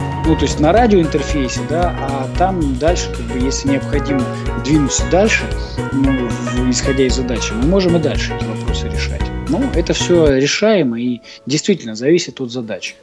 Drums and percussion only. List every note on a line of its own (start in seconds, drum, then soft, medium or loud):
0.12 mid tom medium
0.12 shaker soft
0.24 kick medium
0.24 mid tom loud
0.24 shaker medium
0.38 floor tom medium
0.50 floor tom loud
0.50 shaker loud
0.64 floor tom loud
0.64 shaker soft
0.77 kick medium
0.77 closed hi-hat medium
0.77 shaker medium
1.03 cross-stick medium
1.03 closed hi-hat medium
1.03 shaker medium
1.17 closed hi-hat medium
1.17 shaker soft
1.29 kick medium
1.29 closed hi-hat medium
1.29 shaker medium
1.55 closed hi-hat medium
1.55 shaker medium
1.70 closed hi-hat medium
1.82 kick loud
1.82 closed hi-hat medium
1.82 shaker medium
2.08 cross-stick medium
2.08 closed hi-hat medium
2.08 shaker medium
2.23 closed hi-hat medium
2.35 kick medium
2.35 closed hi-hat medium
2.35 shaker medium
2.61 closed hi-hat medium
2.61 shaker medium
2.75 closed hi-hat medium
2.75 shaker soft
2.87 kick loud
2.87 closed hi-hat medium
2.87 shaker medium
3.14 cross-stick medium
3.14 closed hi-hat medium
3.14 shaker medium
3.28 closed hi-hat medium
3.28 shaker soft
3.40 kick medium
3.40 closed hi-hat medium
3.40 shaker medium
3.66 closed hi-hat medium
3.66 shaker medium
3.81 closed hi-hat medium
3.93 kick loud
3.93 closed hi-hat medium
3.93 shaker medium
4.19 cross-stick medium
4.19 closed hi-hat medium
4.19 shaker loud
4.33 closed hi-hat medium
4.46 kick medium
4.46 closed hi-hat medium
4.46 shaker medium
4.72 closed hi-hat medium
4.72 shaker loud
4.86 closed hi-hat medium
4.86 shaker soft
4.98 kick medium
4.98 closed hi-hat medium
4.98 shaker medium
5.25 cross-stick medium
5.25 closed hi-hat medium
5.25 shaker loud
5.39 closed hi-hat medium
5.39 shaker soft
5.51 kick medium
5.51 closed hi-hat medium
5.51 shaker medium
5.78 closed hi-hat medium
5.78 shaker loud
5.92 closed hi-hat medium
6.04 kick loud
6.04 closed hi-hat medium
6.04 shaker medium
6.30 cross-stick medium
6.30 closed hi-hat medium
6.30 shaker loud
6.45 closed hi-hat medium
6.57 kick medium
6.57 closed hi-hat medium
6.57 shaker medium
6.83 closed hi-hat medium
6.83 shaker medium
6.98 closed hi-hat medium
6.98 shaker soft
7.09 kick loud
7.09 closed hi-hat medium
7.09 shaker medium
7.36 cross-stick medium
7.36 closed hi-hat medium
7.36 shaker medium
7.50 closed hi-hat medium
7.50 shaker soft
7.62 kick medium
7.62 cross-stick medium
7.62 closed hi-hat medium
7.62 shaker medium
7.88 closed hi-hat medium
7.88 shaker medium
8.02 closed hi-hat medium
8.02 shaker soft
8.15 kick loud
8.15 closed hi-hat medium
8.15 shaker medium
8.41 cross-stick loud
8.41 closed hi-hat medium
8.55 closed hi-hat medium
8.55 shaker soft
8.67 kick medium
8.67 closed hi-hat soft
8.67 shaker medium
8.94 closed hi-hat medium
8.94 shaker medium
9.08 closed hi-hat medium
9.08 shaker soft
9.20 kick loud
9.20 closed hi-hat medium
9.20 shaker medium
9.47 cross-stick medium
9.47 closed hi-hat medium
9.47 shaker medium
9.61 closed hi-hat medium
9.61 shaker soft
9.73 kick medium
9.73 closed hi-hat medium
9.73 shaker medium
10.00 closed hi-hat medium
10.00 shaker medium
10.14 closed hi-hat medium
10.26 kick loud
10.26 closed hi-hat medium
10.26 shaker medium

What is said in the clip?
ну, то есть на радиоинтерфейсе, да, а там дальше, как бы, если необходимо двинуться дальше, ну, в, исходя из задачи, мы можем и дальше эти вопросы решать. Ну, это все решаемо и действительно зависит от задачи.